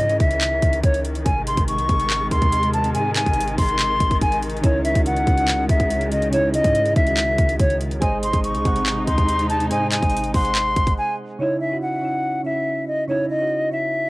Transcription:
Already playing: 808-style bass G#2, string section C#3 D#3 E3, flute D#5
0.09 closed hi-hat
0.20 808-style bass C#2, flute E5, kick, closed hi-hat
0.31 closed hi-hat
0.41 clap, closed hi-hat
0.62 808-style bass C#2, kick, closed hi-hat
0.73 closed hi-hat
0.83 808-style bass C#2, flute C#5, kick, closed hi-hat
0.94 closed hi-hat
1.05 closed hi-hat
1.15 closed hi-hat
1.25 808-style bass G#1, string section C3 G#3, flute G#5, kick, closed hi-hat
1.47 flute C6, closed hi-hat
1.57 808-style bass G#1, kick, closed hi-hat
1.68 flute C#6, closed hi-hat
1.78 808-style bass C2, closed hi-hat
1.89 808-style bass G#1, kick, closed hi-hat
2.00 closed hi-hat
2.10 clap, closed hi-hat
2.31 808-style bass D#2, flute C6, kick, closed hi-hat
2.42 kick, closed hi-hat
2.52 closed hi-hat
2.63 closed hi-hat
2.73 flute A5, closed hi-hat
2.84 closed hi-hat
2.95 808-style bass G#2, flute G#5, closed hi-hat
3.16 flute G#5, clap, closed hi-hat
3.26 808-style bass G#1, kick, closed hi-hat
3.33 closed hi-hat
3.41 closed hi-hat
3.48 closed hi-hat
3.58 808-style bass G#1, flute C6, kick, open hi-hat
3.69 closed hi-hat
3.79 clap, closed hi-hat
4.00 808-style bass G#1, kick, closed hi-hat
4.11 kick, closed hi-hat
4.21 flute G#5, kick, closed hi-hat
4.32 808-style bass A1, closed hi-hat
4.43 closed hi-hat
4.50 closed hi-hat
4.57 closed hi-hat
4.62 808-style bass C#2, synth keys C#3 C#4 D#4 E4, string section C#3 G#3, flute C#5, kick, closed hi-hat
4.85 flute E5, closed hi-hat
4.94 808-style bass C#2, synth keys C#3 C#4 D#4 F#4, kick, closed hi-hat
5.06 flute F#5, closed hi-hat
5.16 closed hi-hat
5.26 808-style bass C#2, synth keys C#3 C#4 D#4 F#4, kick, closed hi-hat
5.38 closed hi-hat
5.48 clap, closed hi-hat
5.69 808-style bass C#2, flute E5, kick, closed hi-hat
5.80 kick, closed hi-hat
5.90 closed hi-hat
6.01 closed hi-hat
6.12 flute D#5, closed hi-hat
6.22 closed hi-hat
6.31 synth keys C#3 C#4 D#4 E4, flute C#5, closed hi-hat
6.54 flute D#5, closed hi-hat
6.63 808-style bass G#2, synth keys C#3 C#4 D#4 E4, kick, closed hi-hat
6.75 closed hi-hat
6.86 closed hi-hat
6.94 808-style bass C#2, synth keys C#3 C#4 D#4 E4, flute E5, kick, closed hi-hat
7.05 synth keys C#3 D#3 C#4 F#4, closed hi-hat
7.17 clap, closed hi-hat
7.38 808-style bass C#2, kick, closed hi-hat
7.49 closed hi-hat
7.59 808-style bass C#2, flute C#5, kick, closed hi-hat
7.70 closed hi-hat
7.81 closed hi-hat
7.91 closed hi-hat
7.99 808-style bass G#1, string section C3 G#3 D#4, synth keys G#3 G#4 C5 D#5, flute G#5, kick, closed hi-hat
8.23 flute C6, closed hi-hat
8.32 808-style bass G#1, synth keys G#3 G#4 C5 D#5, kick, closed hi-hat
8.44 flute C#6, closed hi-hat
8.55 808-style bass C2, closed hi-hat
8.64 808-style bass G#1, synth keys G#3 C4 G#4 F#5, kick, closed hi-hat
8.76 closed hi-hat
8.86 clap, closed hi-hat
9.07 808-style bass D#2, flute C6, kick, closed hi-hat
9.18 kick, closed hi-hat
9.29 closed hi-hat
9.39 closed hi-hat
9.49 flute A5, closed hi-hat
9.60 closed hi-hat
9.69 808-style bass G#2, synth keys G#3 G#4 C5 D#5, flute G#5, closed hi-hat
9.92 flute G#5, clap, closed hi-hat
10.00 808-style bass G#1, synth keys G#3 G#4 C5 D#5, kick, closed hi-hat
10.10 closed hi-hat
10.17 closed hi-hat
10.24 closed hi-hat
10.33 808-style bass G#1, synth keys G#3 G#4 C5 F#5, flute C6, kick, open hi-hat
10.43 synth keys G#3 G#4 C5 F#5, closed hi-hat
10.55 clap, closed hi-hat
10.76 808-style bass G#1, kick, closed hi-hat
10.87 kick, closed hi-hat
10.98 flute G#5
11.39 synth keys C#3 C#4 D#4 E4, flute C#5
11.61 flute E5
11.70 synth keys C#3 C#4 D#4 F#4
11.82 flute F#5
12.02 synth keys C#3 C#4 D#4 E4
12.43 synth keys C#3 C#4 E4, flute E5
12.88 flute D#5
13.08 synth keys C#3 C#4 D#4 E4, flute C#5
13.30 flute D#5
13.39 synth keys C#3 C#4 D#4 F#4
13.70 synth keys C#3 C#4 E4, flute E5

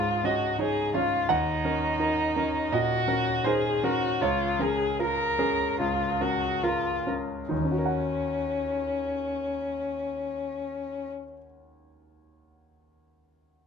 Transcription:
Already playing: grand piano C#2 G#2 C#4 D#4 G#4 C#5, violin F4
0.24 grand piano C#4 C#5 D#5, violin F#4
0.59 grand piano D#4 C#5, violin G#4
0.94 grand piano C#4 C#5 F5, violin F4
1.29 grand piano D#2 F#5, violin D#4
1.65 grand piano C#4 A#4
1.99 grand piano D#4 A#4
2.36 grand piano C#4 A#4
2.72 grand piano A#2 D#5, violin F#4
3.08 grand piano C#4 A#4
3.44 grand piano D#4 A#4 C5, violin G#4
3.83 grand piano C#4 A#4, violin F#4
4.21 grand piano C#2 C#5, violin F4
4.59 grand piano C#4 A#4, violin G#4
4.99 grand piano F4 A#4, violin A#4
5.39 grand piano C#4 G#4 A#4
5.80 grand piano C#2, violin F4
6.21 grand piano C#4 A#4, violin F#4
6.64 grand piano F4 A#4, violin F4
7.07 grand piano C#4 A#4
7.49 grand piano D#2 D#4, violin C#4
7.58 grand piano D#3
7.65 grand piano C#4
7.72 grand piano F#4
7.79 grand piano A#4
7.86 grand piano F#5

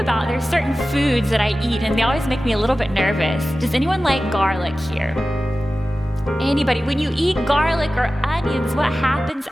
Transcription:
Already playing: fingered electric bass D#2, grand piano G#2 B3 C4 G4 G#4 D#5
0.09 grand piano G5 C6
0.25 grand piano F5 A#5
0.62 grand piano D#5 G#5
0.79 fingered electric bass C#2, grand piano C#3 C#4 G#4 C5 F5
1.53 clean electric guitar G#3 F4
1.72 clean electric guitar C4 G#4
1.89 fingered electric bass G#1, grand piano C#4 G#4 C5 E5
1.98 grand piano F5
2.07 clean electric guitar G#3 F4
2.98 fingered electric bass D#2, grand piano D#3 C#4 G#4 A#4 D#5
4.07 fingered electric bass D#2, grand piano D#3 C#4 F#4 A#4 D#5
4.14 grand piano G4
5.16 fingered electric bass G#1, grand piano G#2 C4 G4 G#4 D#5
6.26 fingered electric bass D#2, grand piano C4 G4 G#4 A#4
7.35 fingered electric bass G#1, grand piano G#2 C4 G4 G#4 D#5
8.43 fingered electric bass D#2, grand piano B3 G4 G#4 A#4
8.49 grand piano C4
8.81 grand piano A#4 D#5
9.17 grand piano C5 F5

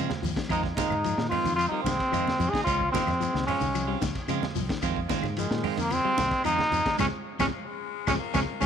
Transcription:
Already playing: clean electric guitar F3 G#3 C4 F4
0.08 muted fingered electric bass stroke, snare, high conga
0.22 fingered electric bass D#2, clean electric guitar F3, open hi-hat, low conga, shekere
0.36 clean electric guitar D#3, kick, snare, ride bell, shekere
0.49 fingered electric bass F2, clean electric guitar D#3 G#3 C4 F4, tenor saxophone G#3, trombone D#4, kick, ride bell, claves, shekere
0.63 kick, snare
0.76 clean electric guitar D#3 G#3 C4 F4, tenor saxophone G#3, trombone D#4, muted clean electric guitar stroke, kick, snare, ride bell, high conga, shekere
0.90 fingered electric bass G#2, high conga, claves, shekere
1.04 clean electric guitar F3, ride bell, shekere
1.18 fingered electric bass A#2, clean electric guitar D#3, snare
1.29 clean electric guitar D#3 G#3 C4 F4, tenor saxophone C4, trombone F4, open hi-hat, low conga, claves, shekere
1.44 fingered electric bass F2, clean electric guitar D#3, ride bell, high conga, shekere
1.56 clean electric guitar F3, tenor saxophone C4, trombone F4, ride bell, claves
1.60 shekere
1.68 clean electric guitar G3 F4, trombone D#4, muted fingered electric bass stroke
1.72 tenor saxophone A#3, clean electric guitar C4, muted clean electric guitar stroke
1.83 fingered electric bass C2, clean electric guitar D#3, tenor saxophone G#3, trombone C4, snare, ride bell, high conga, shekere
1.99 kick, snare, ride bell, shekere
2.12 fingered electric bass F2, clean electric guitar D#3 F3 G#3 C4 F4, ride bell, claves, shekere
2.28 snare, high conga
2.39 fingered electric bass F2, clean electric guitar F3, ride bell, low conga, shekere
2.50 clean electric guitar D#3, tenor saxophone D#4, trombone G#4, kick
2.55 snare, ride bell, shekere
2.64 fingered electric bass C#2, clean electric guitar G#3 C4 F4, tenor saxophone C#4, trombone F4, kick, snare, ride bell, claves, shekere
2.80 kick
2.92 clean electric guitar D#3 G#3 C4 F4, tenor saxophone G#3, trombone C4, kick, snare, ride bell, high conga, shekere
3.07 fingered electric bass F2, snare, high conga, low conga, claves, shekere
3.20 clean electric guitar F3, ride bell, shekere
3.34 fingered electric bass C#2, clean electric guitar D#3, snare
3.46 tenor saxophone G#3, clean electric guitar G#3 C4 F4, trombone C#4, open hi-hat, low conga, claves, shekere
3.61 fingered electric bass C2, clean electric guitar D#3, high conga, shekere
3.75 clean electric guitar F3, ride bell, claves, shekere
3.87 clean electric guitar G3 C4 F4
4.01 fingered electric bass C#2, clean electric guitar D#3, kick, snare, ride bell, high conga, shekere
4.15 kick, snare, ride bell, shekere
4.28 fingered electric bass C#3, clean electric guitar F3 G#3 C4 F4, ride bell, claves, shekere
4.41 muted fingered electric bass stroke, snare, high conga
4.55 fingered electric bass C2, clean electric guitar F3, open hi-hat, high conga, low conga, shekere
4.69 clean electric guitar D#3, kick, snare, ride bell, shekere
4.82 fingered electric bass F2, clean electric guitar D#3 G#3 C4 F4, kick, ride bell, claves, shekere
4.96 kick
5.09 clean electric guitar D#3 G#3 C4 F4, kick, snare, ride bell, high conga, shekere
5.23 fingered electric bass G#2, snare, high conga, claves, shekere
5.37 tenor saxophone D#3, clean electric guitar F3, trombone G#3, ride bell, shekere
5.51 fingered electric bass A#2, clean electric guitar D#3, snare
5.63 clean electric guitar D#3 G#3 C4 F4, muted fingered electric bass stroke, open hi-hat, low conga, claves, shekere
5.77 fingered electric bass F2, clean electric guitar D#3, tenor saxophone F3, trombone A#3, ride bell, high conga, shekere
5.91 clean electric guitar F3, tenor saxophone G#3, trombone C4, ride bell, high conga, claves, shekere
6.04 clean electric guitar G3 G#3 C4 F4, muted fingered electric bass stroke
6.17 fingered electric bass C2, clean electric guitar D#3, snare, ride bell, high conga, shekere
6.31 muted fingered electric bass stroke, kick, snare, ride bell, shekere
6.44 fingered electric bass F2, clean electric guitar D#3 F3 G#3 C4 F4, tenor saxophone G#3, trombone D#4, ride bell, claves, shekere
6.59 snare, high conga
6.71 fingered electric bass F2, clean electric guitar F3, ride bell, low conga, shekere
6.85 clean electric guitar D#3, muted fingered electric bass stroke, kick, snare, ride bell, shekere
6.98 fingered electric bass C#2, clean electric guitar C#3 F3 G#3 C4 C#4, tenor saxophone G#3, trombone C#4, kick, snare, low conga, claves, shekere
7.39 fingered electric bass C#2, clean electric guitar C#3 F3 G#3 C4 C#4, tenor saxophone G#3, trombone C#4, kick, snare, low conga, claves, shekere
7.52 baritone saxophone F3
7.65 baritone saxophone G#3
8.07 fingered electric bass C#2, clean electric guitar C#3 F3 G#3 C4 C#4, tenor saxophone G#3, trombone C#4, kick, snare, low conga, claves, shekere
8.19 baritone saxophone A#3
8.34 fingered electric bass C#2, clean electric guitar C#3 F3 G#3 C4 C#4, tenor saxophone G#3, trombone C#4, kick, snare, low conga, claves, shekere
8.60 fingered electric bass C#2, clean electric guitar C#3 F3 G#3 C4 C#4, trombone C#4, kick, claves, shekere

